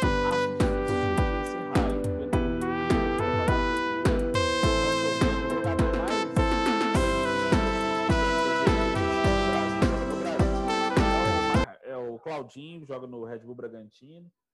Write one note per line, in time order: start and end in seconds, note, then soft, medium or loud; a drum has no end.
0.02 2.30 G2 soft
0.02 2.30 D3 medium
0.02 0.54 B3 medium
0.02 0.54 D4 medium
0.02 0.54 G4 medium
0.02 0.31 B4 medium
0.02 0.54 B4 medium
0.02 kick medium
0.02 closed hi-hat medium
0.31 0.45 B4 medium
0.31 closed hi-hat medium
0.60 0.86 B3 medium
0.60 0.86 D4 medium
0.60 0.86 G4 medium
0.60 2.01 G4 medium
0.60 0.86 B4 medium
0.60 kick loud
0.60 snare loud
0.60 closed hi-hat medium
0.88 1.14 B3 medium
0.88 1.14 D4 medium
0.88 1.15 G4 medium
0.88 1.15 B4 medium
0.88 closed hi-hat medium
0.88 floor tom soft
1.03 floor tom medium
1.17 1.68 B3 medium
1.17 1.69 D4 medium
1.17 1.69 G4 medium
1.17 1.69 B4 medium
1.17 kick loud
1.17 closed hi-hat medium
1.46 closed hi-hat medium
1.75 2.27 B3 medium
1.75 2.27 D4 medium
1.75 2.27 G4 medium
1.75 2.27 D5 medium
1.75 kick loud
1.75 snare loud
1.75 closed hi-hat medium
1.90 closed hi-hat soft
2.04 closed hi-hat medium
2.04 floor tom medium
2.33 4.60 E2 medium
2.33 4.59 B2 medium
2.33 2.84 B3 loud
2.33 2.84 E4 medium
2.33 2.84 G4 medium
2.33 2.84 B4 loud
2.33 kick medium
2.33 closed hi-hat medium
2.62 3.21 G4 medium
2.62 closed hi-hat medium
2.90 3.16 B3 medium
2.90 3.16 E4 medium
2.90 3.16 G4 medium
2.90 3.16 A4 medium
2.90 kick loud
2.90 snare loud
2.90 closed hi-hat medium
3.18 3.45 B3 medium
3.18 3.45 E4 medium
3.18 3.45 G4 medium
3.18 3.49 A4 medium
3.18 3.45 B4 medium
3.18 closed hi-hat medium
3.18 floor tom medium
3.33 floor tom medium
3.48 3.99 B3 medium
3.48 3.99 E4 medium
3.48 4.00 G4 medium
3.48 4.06 B4 medium
3.48 4.00 B4 medium
3.48 kick loud
3.48 closed hi-hat medium
3.77 closed hi-hat medium
4.05 4.57 B3 medium
4.05 4.57 E4 medium
4.05 4.57 G4 medium
4.05 4.57 B4 medium
4.05 kick loud
4.05 snare loud
4.05 closed hi-hat loud
4.19 closed hi-hat soft
4.34 6.04 C5 loud
4.34 closed hi-hat medium
4.34 floor tom medium
4.63 6.91 A2 medium
4.63 6.90 E3 medium
4.63 5.15 C4 medium
4.63 5.15 E4 medium
4.63 5.15 A4 medium
4.63 5.15 C5 medium
4.63 kick loud
4.63 closed hi-hat medium
4.92 closed hi-hat medium
5.21 5.47 C4 medium
5.21 5.47 E4 medium
5.21 5.47 A4 medium
5.21 5.47 C5 medium
5.21 kick loud
5.21 snare loud
5.21 closed hi-hat medium
5.50 5.76 C4 medium
5.50 5.76 E4 medium
5.50 5.76 A4 medium
5.50 5.76 C5 medium
5.50 closed hi-hat medium
5.64 closed hi-hat soft
5.64 floor tom medium
5.79 6.30 C4 medium
5.79 6.30 E4 medium
5.79 6.30 A4 medium
5.79 5.86 B4 medium
5.79 kick loud
5.79 snare medium
5.79 closed hi-hat loud
5.86 6.34 C5 loud
5.93 snare medium
6.08 6.22 A4 loud
6.08 snare medium
6.08 closed hi-hat medium
6.36 6.88 C4 medium
6.36 6.88 E4 medium
6.36 6.88 A4 medium
6.36 6.98 A4 loud
6.36 6.88 C5 medium
6.36 kick loud
6.36 closed hi-hat loud
6.51 snare medium
6.51 closed hi-hat soft
6.66 snare loud
6.66 closed hi-hat medium
6.81 snare medium
6.94 9.21 C2 medium
6.94 9.21 G2 medium
6.94 7.45 G3 medium
6.94 7.45 C4 medium
6.94 10.36 E4 medium
6.94 7.45 E4 medium
6.94 7.46 G4 medium
6.94 7.46 C5 loud
6.94 7.27 C5 loud
6.94 10.35 E5 medium
6.94 kick loud
6.94 crash loud
6.94 ride medium
6.94 shaker medium
7.10 shaker soft
7.23 7.55 B4 medium
7.23 ride medium
7.38 shaker medium
7.51 8.02 G3 medium
7.51 8.02 C4 medium
7.51 8.02 E4 medium
7.51 8.03 G4 medium
7.51 8.10 A4 medium
7.51 8.03 C5 medium
7.51 kick loud
7.51 snare loud
7.51 ride medium
7.51 shaker medium
7.66 shaker medium
7.81 ride medium
7.95 ride soft
7.95 shaker soft
8.08 8.59 G3 medium
8.08 8.60 C4 medium
8.08 8.60 E4 medium
8.08 8.60 G4 medium
8.08 8.68 B4 loud
8.08 8.60 E5 medium
8.08 kick loud
8.08 ride medium
8.08 shaker medium
8.25 shaker soft
8.38 ride medium
8.55 shaker medium
8.66 9.17 G3 medium
8.66 9.17 C4 medium
8.66 9.17 E4 medium
8.66 9.17 G4 medium
8.66 8.95 A4 medium
8.66 9.18 B4 medium
8.66 kick loud
8.66 snare loud
8.66 ride medium
8.66 shaker medium
8.81 ride soft
8.81 shaker soft
8.95 10.06 G4 loud
8.95 floor tom medium
8.95 ride medium
8.95 shaker medium
9.12 shaker soft
9.24 11.51 C2 medium
9.24 11.51 G2 medium
9.24 9.76 G3 medium
9.24 9.75 C4 medium
9.24 9.76 E4 medium
9.24 9.76 G4 medium
9.24 9.76 D5 loud
9.24 kick medium
9.24 ride medium
9.24 shaker medium
9.42 shaker soft
9.53 ride medium
9.69 shaker soft
9.81 10.32 G3 medium
9.81 10.32 C4 medium
9.81 10.32 E4 medium
9.81 10.33 G4 medium
9.81 10.33 C5 loud
9.81 kick loud
9.81 snare loud
9.81 ride medium
9.81 shaker medium
9.96 shaker soft
10.10 ride medium
10.25 ride soft
10.25 shaker medium
10.38 10.90 G3 loud
10.38 10.90 C4 medium
10.38 10.90 E4 medium
10.38 11.52 G4 medium
10.38 10.91 G4 medium
10.38 10.91 D5 loud
10.38 11.52 G5 medium
10.38 kick loud
10.38 ride medium
10.38 shaker medium
10.55 shaker soft
10.68 10.88 A4 loud
10.68 ride medium
10.84 shaker medium
10.90 11.00 B4 medium
10.97 11.48 G3 medium
10.97 11.48 C4 medium
10.97 11.48 E4 medium
10.97 11.48 G4 medium
10.97 11.57 A4 loud
10.97 11.48 D5 medium
10.97 kick loud
10.97 snare loud
10.97 ride medium
10.97 shaker medium
11.11 ride soft
11.11 shaker soft
11.25 floor tom medium
11.25 ride medium
11.25 shaker medium
11.41 shaker medium
11.54 11.64 A1 medium
11.54 11.64 E2 medium
11.54 11.64 A3 medium
11.54 11.64 C4 medium
11.54 11.64 E4 medium
11.54 11.64 A4 medium
11.54 11.61 B4 medium
11.54 11.64 C5 loud
11.54 11.64 A5 medium
11.54 kick medium
11.54 ride medium
11.54 shaker medium